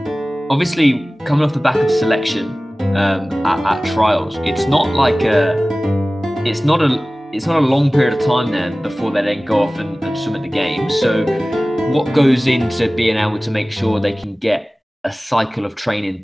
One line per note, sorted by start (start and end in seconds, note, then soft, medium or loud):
0.05 0.52 D3 soft
0.05 1.71 A3 soft
0.05 1.16 D4 medium
0.63 1.09 F3 soft
1.20 1.64 E3 soft
1.75 2.18 D3 medium
1.75 3.27 A3 soft
1.75 1.88 A4 medium
1.89 2.01 F4 medium
2.02 2.27 E4 medium
2.28 2.70 A#2 medium
2.28 2.78 D4 medium
2.79 3.21 G2 medium
2.79 3.29 C4 medium
3.31 3.72 E2 medium
3.31 3.44 C#4 medium
3.45 3.57 E4 medium
3.57 3.70 D4 medium
3.71 3.83 F#4 medium
3.83 4.24 F#2 medium
3.83 4.44 E4 medium
4.34 4.73 E2 medium
4.46 4.58 F#4 medium
4.58 4.70 G4 medium
4.71 4.83 F#4 medium
4.83 5.23 F2 medium
4.83 5.79 D4 soft
4.83 5.07 F4 medium
5.07 5.20 A4 medium
5.21 5.32 G4 medium
5.32 5.73 A2 medium
5.32 5.56 A4 medium
5.57 5.70 F4 medium
5.70 5.83 E4 medium
5.83 6.25 G2 medium
5.83 6.21 D4 medium
6.23 6.35 F4 medium
6.36 6.78 A2 soft
6.36 7.38 D4 soft
6.36 6.87 F4 medium
6.89 7.31 D3 soft
6.89 7.39 E4 soft
7.42 7.84 A2 soft
7.42 7.90 C#4 soft
7.93 8.35 D3 medium
7.93 8.45 D4 soft
7.93 8.19 A4 medium
8.20 8.45 E4 medium
8.46 8.88 E3 soft
8.46 8.59 D4 medium
8.59 8.72 E4 medium
8.72 8.85 C4 medium
8.85 8.98 D4 medium
8.98 9.40 F3 medium
8.98 9.48 C4 medium
9.51 9.92 E3 medium
9.51 9.63 C#4 medium
9.63 9.76 E4 soft
9.75 10.00 D4 medium
10.02 10.42 C#3 medium
10.02 10.74 E4 medium
10.52 10.92 D3 medium
10.78 10.89 G4 medium
10.89 11.01 A4 medium
11.01 11.42 E3 medium
11.01 11.49 C4 soft
11.01 11.26 C5 loud
11.27 11.39 G4 medium
11.39 11.52 E4 medium
11.52 11.94 D3 medium
11.52 12.01 A3 soft
11.52 11.77 F4 medium
11.78 11.91 E4 medium
11.93 12.05 C4 medium
12.06 12.50 C3 medium
12.06 12.57 A#3 soft
12.06 12.44 D4 medium
12.47 12.60 E4 medium
12.60 13.06 F2 medium
12.60 14.24 A3 soft
12.60 13.71 F4 medium
13.19 13.64 A2 soft
13.76 14.20 G2 soft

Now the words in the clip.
obviously, coming off the back of selection um, at, at trials, it's not like a it's not a it's not a long period of time then before they then go off and, and swim at the games. So what goes into being able to make sure they can get a cycle of training